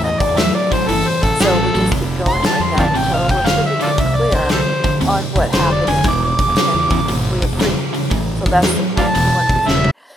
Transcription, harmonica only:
0.04 0.22 D#5 medium
0.20 0.39 D5 medium
0.38 0.54 E5 medium
0.55 0.72 D5 medium
0.73 0.90 C5 medium
0.88 1.09 A4 medium
1.08 1.25 C5 medium
1.24 1.40 A4 medium
1.41 1.91 A4 medium
2.28 2.44 C6 medium
2.46 2.64 A5 medium
2.62 2.79 C6 medium
2.79 2.87 D5 medium
2.79 2.85 F5 medium
2.79 2.99 A5 medium
2.98 3.13 G5 medium
3.14 3.30 F5 medium
3.31 3.48 G5 medium
3.46 3.64 F5 medium
3.66 3.82 E5 medium
3.82 3.89 F4 medium
3.82 3.90 A4 medium
3.82 4.02 D5 medium
4.01 4.17 E5 medium
4.15 4.32 D5 medium
4.35 4.51 C5 medium
4.52 4.58 G4 medium
4.52 4.61 A4 medium
4.52 5.01 C5 medium
5.54 5.74 C5 medium
5.73 5.92 D5 medium
5.90 6.06 G#5 medium
6.08 6.23 D6 medium
6.25 7.24 D6 loud
8.98 9.07 D5 medium
8.98 9.06 F5 medium
8.98 9.69 A5 medium
9.67 9.91 E5 medium

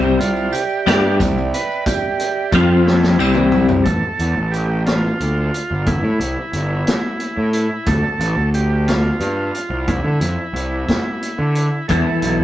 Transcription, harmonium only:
0.00 2.51 D5 medium
0.00 2.51 E5 medium
0.00 3.83 G5 medium
2.53 3.19 F3 medium
2.53 3.19 C5 medium
3.18 3.85 E4 medium
3.18 3.85 D5 medium
11.89 12.43 A4 medium
11.89 12.43 E5 medium
11.89 12.43 B5 medium

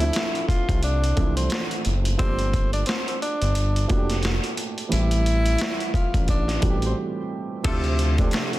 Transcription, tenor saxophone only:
0.00 0.44 E4 loud
0.48 0.79 F4 medium
0.84 1.34 D4 medium
1.36 1.67 C4 medium
2.19 2.70 C4 loud
2.73 2.86 D4 medium
2.87 3.05 C4 medium
3.08 3.21 C4 medium
3.22 3.86 D4 medium
3.89 4.20 D4 medium
4.93 5.91 E4 loud
5.94 6.25 F4 medium
6.30 6.80 D4 medium
6.86 6.97 C4 medium
7.64 8.15 C3 loud
8.18 8.31 D3 medium
8.34 8.51 C3 medium
8.53 8.58 C3 medium

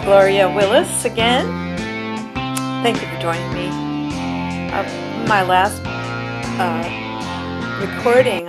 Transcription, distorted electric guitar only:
0.01 0.59 D3 loud
0.60 0.79 G3 loud
0.80 1.11 C3 medium
1.19 1.76 F3 loud
1.77 2.15 A3 loud
2.17 muted distorted electric guitar stroke medium
2.36 2.93 C4 loud
2.95 3.51 C3 loud
3.53 4.10 D3 loud
4.11 4.68 F2 loud
4.69 5.26 G2 loud
5.28 5.46 C3 loud
5.47 5.78 F2 medium
5.85 6.43 A#2 loud
6.45 6.82 A#2 loud
6.83 7.21 A2 medium
7.21 7.59 F2 medium
7.61 7.79 A#2 loud
7.81 7.99 F2 loud
8.00 8.38 A2 loud

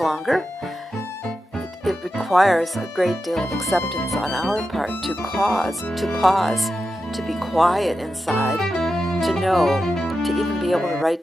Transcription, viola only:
0.02 0.10 D4 medium
0.32 0.40 D4 medium
0.63 0.71 D4 medium
0.94 1.02 C4 medium
1.24 1.32 C4 medium
1.54 1.62 D4 medium
1.84 1.92 D4 medium
2.14 2.22 C4 medium
2.44 2.52 C4 medium
2.75 2.83 C4 medium
3.05 3.13 C4 medium
3.36 3.43 C4 medium
3.53 3.59 B3 medium
3.67 3.73 C4 medium
3.82 3.88 G3 medium
3.97 4.03 C4 medium
4.13 4.19 B3 medium
4.27 4.33 C4 medium
4.43 4.49 G3 medium
4.58 4.64 A3 medium
4.73 4.79 G3 medium
4.88 4.94 A3 medium
5.03 5.09 F3 medium
5.18 5.24 A3 medium
5.33 5.39 G3 medium
5.48 5.54 A3 medium
5.63 5.69 F3 medium
5.78 6.41 G#3 medium
6.40 7.02 A3 medium
7.02 7.64 A3 medium
7.65 8.07 G#3 medium
8.28 8.61 A4 loud
8.59 8.76 G4 loud
8.74 8.91 E4 medium
8.89 9.20 F4 medium
9.20 9.35 E4 medium
9.35 9.42 G4 medium
9.51 9.67 F4 loud
9.66 9.81 G4 medium
9.82 9.96 F4 medium
9.96 10.13 E4 medium
10.12 10.72 D4 medium
10.73 10.81 G#3 medium

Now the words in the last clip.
longer. It, it requires a great deal of acceptance on our part to cause, to pause, to be quiet inside, to know, to even be able to write